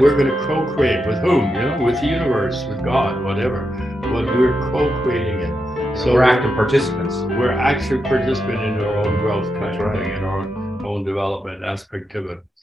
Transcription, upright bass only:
0.01 C2
0.41 C2
0.79 E2
1.04 F2
1.42 D2
1.78 C2
2.03 C2
2.43 C2
2.79 C2
3.03 G1
3.42 F1
3.78 D2
4.03 C2
4.43 C2
4.79 C2
5.04 F2
5.43 D2
5.79 C#2
6.03 C2
6.43 C2
6.80 G#1
7.05 G1
7.43 F1
7.80 D2
8.05 G1
8.44 G1
8.80 G1
9.04 F1
9.19 C2
9.80 F#1
10.05 G1
10.43 G1
10.80 G1

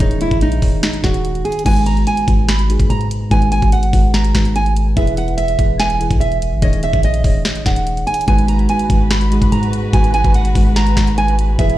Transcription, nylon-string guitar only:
0.00 D#4
0.21 E4
0.42 D#4
0.83 D#4
1.04 F#4
1.45 G#4
1.66 G#5
1.86 A#5
2.07 G#5
2.49 B5
2.90 A#5
3.31 G#5
3.52 G#5
3.73 F#5
4.14 A#5
4.56 G#5
4.97 E5
5.18 F#5
5.38 E5
5.80 G#5
6.20 E5
6.62 D#5
6.84 E5
7.04 D#5
7.45 D#5
7.66 F#5
8.07 G#5
8.28 G#5
8.49 A#5
8.69 G#5
9.11 B5
9.52 A#5
9.93 G#5
10.14 G#5
10.35 F#5
10.76 A#5
11.18 G#5
11.59 E5

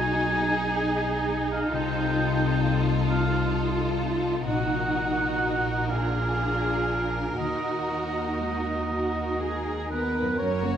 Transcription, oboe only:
Already playing: G#5
1.52 F5
1.75 G5
3.10 F5
4.47 F#5
5.90 F5
7.39 D#5
9.91 B4
10.39 C#5

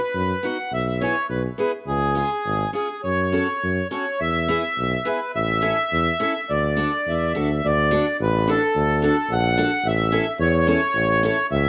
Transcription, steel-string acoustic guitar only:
0.43 B3 D#4 F#4
1.01 B3 E4 G#4
1.58 B3 E4 G#4
2.15 C#4 F4 G#4
2.73 C#4 F4 G#4
3.32 C#4 F#4 A4
3.91 C#4 F#4 A4
4.48 B3 E4 G#4
5.05 B3 E4 G#4
5.62 C#4 E4 A4
6.20 C#4 E4 A4
6.77 D4 F#4 A4
7.35 D4 F#4 A4
7.91 D4 F#4 A4
8.48 D4 F#4 A4
9.02 D4 F#4 A4
9.57 D4 F#4 A4
10.12 C#4 E4 A4
10.67 C#4 E4 A4
11.23 C#4 E4 A4

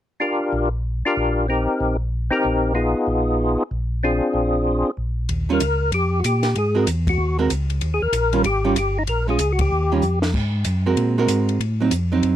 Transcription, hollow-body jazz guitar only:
5.49 D#3 G3 C#4 F4
6.75 G#3 C4 F#4 A#4
7.39 G#3 C4 F#4 A#4
8.33 D#3 G3 C#4 F4
8.64 D#3 G3 C#4 F4
9.28 G#3 C#4 F4
9.92 D#3 G3 C#4 F4
10.86 G#3 C4 F#4 A#4
11.18 G#3 C4 F#4 A#4
11.80 F#3 C4 D#4
12.12 F#3 C4 D#4

